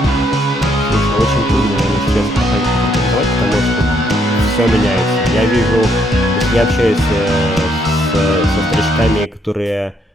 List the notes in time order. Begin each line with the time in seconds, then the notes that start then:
0.04 C#2 C#3 G#3 C#4, kick, open hi-hat
0.08 B4
0.32 C#3 G#3 C#4, open hi-hat
0.61 C#2 C#3 G#3 C#4 D#5, snare, open hi-hat
0.90 G#1, open hi-hat
0.94 C#5
1.18 C#2 C#3 G#3, open hi-hat
1.22 C#4 B4
1.49 G#2, kick, open hi-hat
1.76 B1 C#3 G#3 C#4, snare, open hi-hat
2.07 G#2, kick, open hi-hat
2.35 B1 B2 F#3 B3 D#5, kick, crash
2.64 B1 F#3 B3, open hi-hat
2.93 B1 B2 F#3 B3 G#5, snare, open hi-hat
3.23 B1, open hi-hat
3.50 B1 B2 F#3 B3 F#5, open hi-hat
3.80 D#2, kick, open hi-hat
4.08 G#2 B2 F#3 B3 B5, snare, open hi-hat
4.39 kick, snare, open hi-hat
4.65 B1 B2 F#3 B3 A#5, kick, open hi-hat
4.95 B2 F#3 B3, open hi-hat
5.24 B1 B2 F#3 B3, snare, open hi-hat
5.50 F#1 G#5
5.54 open hi-hat
5.83 B1 B2 F#3 B3 G#5, open hi-hat
6.12 F#2, kick, open hi-hat
6.41 G#1 B2 F#3 B3 F#5, snare, open hi-hat
6.69 F#2, kick, open hi-hat
6.98 D#2 D#3 A#3, kick, crash
7.02 D#4
7.27 D#2 A#3 D#4, open hi-hat
7.56 D#2 D#3 A#3 D#4, snare, open hi-hat
7.84 D#2 E5, open hi-hat
8.14 D#2 D#3 A#3 D#4 D#5, open hi-hat
8.44 F#2 F#5, kick, open hi-hat
8.72 D#2 D#3 A#3 D#4, snare, open hi-hat
9.01 kick, snare, open hi-hat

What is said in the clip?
Слушай, очень трудно, наверное, сейчас охарактеризовать, потому что все меняется. Я вижу, то есть я общаюсь э, с, со старичками, которые